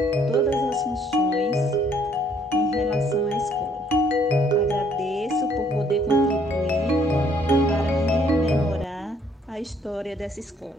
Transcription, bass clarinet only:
0.14 C#3
1.52 C#3
2.92 C#3
4.31 C#3
5.70 C#3
6.09 C#4
7.09 C#3
7.49 C#4
8.48 C#3

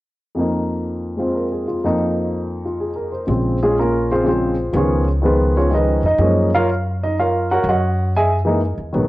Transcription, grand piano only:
0.35 F2 F3 A#3
0.40 D#4
1.16 G#3 C4 F4 C5
1.35 A#4
1.52 G#4
1.68 F4
1.84 F2 F3 A#3 D#4
2.65 F4
2.80 G#4
2.96 A#4
3.12 C5
3.27 C#3 F3 G#3 C4
3.63 G#3 C#4 F4 G#4
3.79 A#3 C#4 F4 A#4
4.11 C4 F4 G#4 C5
4.24 C#3 F3 G#3 C4
4.28 F4 G#4 C5
4.73 D#3 F3 G#3 B3 F4
4.77 C#4 G#4 C#5
5.22 D#3 F3 G#3 B3 G#4 B4
5.26 F4
5.57 C#4 F4 G#4 C#5
5.70 D#3 F3 G#3 C#4
5.74 D#4 G#4 B4 D#5
6.06 D#4 D#5
6.19 F3 G#3 A#3 C#4
6.55 F4 A#4 C#5 F5
7.04 D#4 D#5
7.19 F4 A#4 C#5 F5
7.52 F#4 A#4 C#5 F#5
7.69 F#4 C#5 D#5 F#5
8.17 G#4 D#5 E5 G#5
8.45 E3 G#3 A#3 D#4
8.93 D#3 F#3 G#3 B3

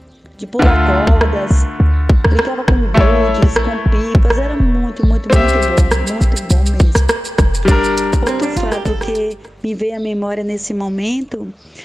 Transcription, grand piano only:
0.59 D3 A3
0.65 F4
2.94 A3 E4
3.01 C#5
5.30 C4 G4
5.36 E5
7.65 G3 D4
7.71 A#4

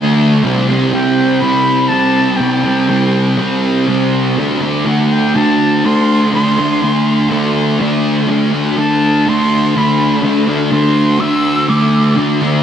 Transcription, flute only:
0.92 G5
1.40 B5
1.88 A5
2.36 G5
4.87 F#5
5.12 G5
5.36 A5
5.85 C6
6.34 C6
8.77 A5
9.29 C6
9.78 B5
10.73 C6
11.20 E6
11.69 D6

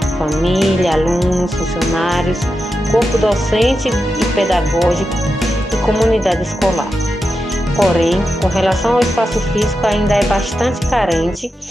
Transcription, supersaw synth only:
0.02 C#4
0.32 F4
1.52 G#4
2.12 F4
2.42 G#4
3.32 A#4
3.85 C#5
3.92 B4
4.82 C#5
5.72 B4
6.92 A#4
7.22 G#4
7.67 A#4
7.82 B4
8.12 A#4
8.42 B4

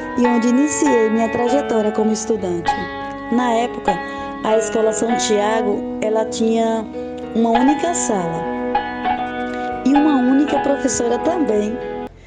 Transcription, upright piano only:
Already playing: B5
0.24 A5
0.86 A5
1.49 F#5
2.68 G#5
3.88 G#5
4.49 E5
5.10 F#5
7.55 G#5
7.59 A5
7.68 G#5
8.75 G#5
9.05 F#5
9.10 G#5
9.19 F#5
9.96 G#5
10.50 F#5
10.56 G#5

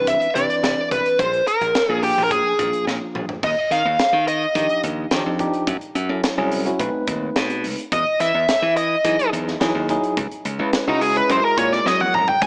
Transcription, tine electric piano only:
Already playing: E3 C4 D4 B4
0.35 E3 C4 D4 B4
1.89 F3 A#3 D4 G#4
2.60 F3 A#3 D4 F4
4.55 F3 D4 D#4 G4
5.12 F3 D4 D#4 G4
5.39 F3 D4 D#4 G4
6.09 F#3 C#4 E4 A4
6.37 F#3 C#4 E4 G#4
6.65 F#3 C#4 E4 F#4
6.79 A3 C4 D#4 B4
9.04 F#3 D#4 E4 G#4
9.60 F#3 D#4 E4 G#4
9.89 F#3 D#4 E4 G#4
10.59 G#3 C#4 E4 B4
10.87 G#3 C#4 E4 F#4
11.15 G#3 C#4 E4 B4
11.29 G#3 E4 F#4 A#4

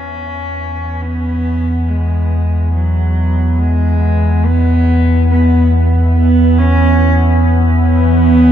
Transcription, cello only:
Already playing: C#4
1.02 B3
1.88 G#3
2.74 F#3
3.59 G#3
4.46 B3
5.30 B3
6.16 B3
6.58 C#4
7.86 B3

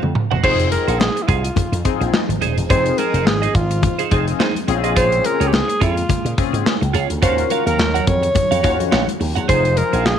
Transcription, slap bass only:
0.03 F2
0.31 E1
0.44 F1
0.88 A#1
1.28 C2
1.57 muted slap bass stroke
1.72 F2
2.01 A#1
2.29 G#1
2.41 D#1
2.57 E1
2.70 F1
3.14 F1
3.26 G#1
3.55 G#1
4.12 F1
4.68 A#1
5.40 C#2
5.81 F2
6.25 A#2
6.53 G#2
6.82 C#2
6.94 C#2
7.10 D2
7.23 D#2
7.66 D#2
7.79 D#2
8.07 F2
8.51 F2
8.64 D#2
8.80 F2
8.92 A#1
9.20 D#2
9.36 E2
9.49 F1
9.93 A#1

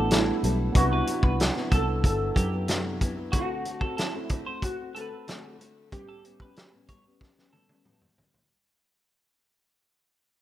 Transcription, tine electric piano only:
Already playing: A3 B3 D4 E4 F#5
0.72 B3 D4 E4
0.78 F#5

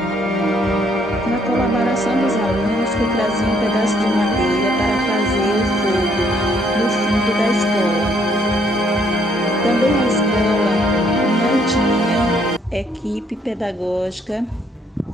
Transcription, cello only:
Already playing: G3
1.51 G3
2.65 A#3
3.21 G#3
4.33 C4
5.47 G#3
6.04 G3
6.62 G#3
8.32 G#3
9.44 G3
10.02 G#3
11.15 C4

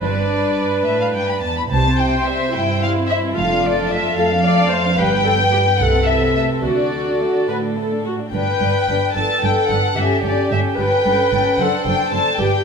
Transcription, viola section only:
0.01 B4
1.72 C5
2.55 E4
3.36 F4
4.18 A4
4.44 D5
4.70 C5
4.97 B4
5.24 A4
5.51 G4
5.79 A4
6.63 F#4
7.48 B4
7.76 A4
8.05 F#4
8.33 B4
9.16 A4
9.97 G4
10.78 B4
11.59 A4
12.38 G4

